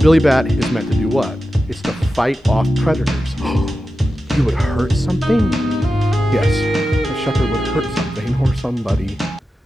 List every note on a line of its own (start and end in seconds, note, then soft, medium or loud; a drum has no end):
0.00 0.39 D#2 loud
0.00 0.87 G3 medium
0.00 0.87 A#3 medium
0.00 0.88 D4 medium
0.00 0.88 F4 medium
0.00 kick loud
0.00 closed hi-hat medium
0.20 closed hi-hat soft
0.31 closed hi-hat medium
0.49 0.92 F2 medium
0.49 kick medium
0.49 closed hi-hat soft
0.62 snare loud
0.62 closed hi-hat medium
0.81 closed hi-hat medium
0.89 1.80 G2 medium
0.89 1.14 G3 medium
0.89 1.15 A#3 medium
0.89 1.16 D4 medium
0.89 1.16 F4 medium
0.89 kick medium
0.89 closed hi-hat medium
1.11 closed hi-hat soft
1.23 closed hi-hat medium
1.41 closed hi-hat soft
1.53 kick medium
1.53 closed hi-hat medium
1.72 closed hi-hat medium
1.84 snare medium
1.84 closed hi-hat medium
2.02 kick medium
2.02 closed hi-hat soft
2.15 closed hi-hat medium
2.34 closed hi-hat medium
2.43 2.84 C2 loud
2.43 2.90 G3 medium
2.43 2.91 A#3 medium
2.43 2.91 D4 medium
2.43 2.92 F4 medium
2.43 kick loud
2.43 closed hi-hat medium
2.65 closed hi-hat medium
2.76 closed hi-hat medium
2.94 3.28 C2 medium
2.94 closed hi-hat soft
3.06 snare loud
3.06 closed hi-hat medium
3.26 closed hi-hat medium
3.35 3.61 D2 medium
3.35 3.60 G3 medium
3.35 3.61 A#3 medium
3.35 3.61 D4 medium
3.35 3.62 G4 medium
3.35 closed hi-hat medium
3.55 kick medium
3.55 closed hi-hat soft
3.67 3.91 F2 medium
3.67 closed hi-hat medium
3.87 closed hi-hat soft
3.99 4.23 D2 medium
3.99 kick medium
3.99 closed hi-hat medium
4.18 closed hi-hat soft
4.28 4.53 C2 medium
4.28 4.47 F4 medium
4.28 4.47 A#4 medium
4.28 snare medium
4.28 closed hi-hat medium
4.48 4.58 G4 medium
4.48 4.59 C5 medium
4.48 closed hi-hat soft
4.59 4.83 E1 medium
4.59 4.78 G4 medium
4.59 4.78 D5 medium
4.59 kick medium
4.59 closed hi-hat medium
4.78 5.08 F4 soft
4.78 5.08 A#4 medium
4.78 closed hi-hat soft
4.90 5.29 F1 loud
4.90 kick loud
4.90 closed hi-hat medium
5.10 closed hi-hat medium
5.21 5.85 G#2 medium
5.21 5.86 D#4 medium
5.21 closed hi-hat medium
5.39 5.72 G1 medium
5.39 kick medium
5.39 closed hi-hat soft
5.50 5.74 G#3 medium
5.50 5.75 C4 soft
5.50 5.76 D#4 medium
5.50 5.76 G4 medium
5.50 snare loud
5.50 closed hi-hat medium
5.71 closed hi-hat medium
5.82 6.70 G#1 medium
5.82 6.16 G#2 medium
5.82 6.14 F4 medium
5.82 kick medium
5.82 closed hi-hat medium
6.01 closed hi-hat soft
6.13 6.45 C3 medium
6.13 6.44 G#4 loud
6.13 closed hi-hat medium
6.32 closed hi-hat soft
6.41 7.07 D#3 medium
6.41 6.66 G#3 medium
6.41 6.66 C4 medium
6.41 6.67 D#4 medium
6.41 6.67 F4 medium
6.41 7.06 A#4 loud
6.41 closed hi-hat medium
6.45 kick medium
6.63 closed hi-hat soft
6.74 snare medium
6.74 closed hi-hat medium
6.92 kick medium
6.92 closed hi-hat soft
7.04 8.27 C3 medium
7.04 8.27 G#4 loud
7.04 closed hi-hat medium
7.24 closed hi-hat soft
7.33 7.74 A#1 medium
7.33 7.73 G#3 medium
7.33 7.73 C4 medium
7.33 7.73 D#4 medium
7.33 7.74 F4 medium
7.33 kick loud
7.33 closed hi-hat medium
7.54 closed hi-hat soft
7.65 closed hi-hat medium
7.84 8.17 A#1 medium
7.84 closed hi-hat soft
7.96 snare loud
7.96 closed hi-hat loud
8.16 closed hi-hat medium
8.27 8.51 C2 medium
8.27 closed hi-hat medium
8.45 kick medium
8.45 closed hi-hat soft
8.58 closed hi-hat medium
8.77 closed hi-hat soft
8.88 9.28 D2 medium
8.88 kick medium
8.88 closed hi-hat medium
9.08 closed hi-hat soft
9.18 9.38 G#5 medium
9.18 snare medium
9.18 closed hi-hat medium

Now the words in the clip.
billy bat, is meant to do what? It's to fight off predators. you would hurt something? Yes, a shepherd would hurt something or somebody